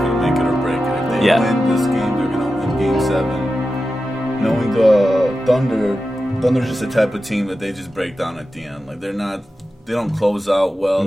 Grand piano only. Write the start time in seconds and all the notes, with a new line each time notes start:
Already playing: C2 C4 F4
0.23 D#4
0.52 F4
0.81 C4
1.08 A#3
1.38 C4
1.69 F4
2.01 D#4
2.34 F4
2.66 C2
2.73 C3
2.80 G3
2.86 C4
2.94 D#4
3.00 C5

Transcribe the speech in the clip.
gonna make it or break it. If they Yeah. win this game, they're gonna win Game Seven. Knowing the Thunder, Thunder's just a type of team that they just break down at the end. Like they're not. They don't close out well.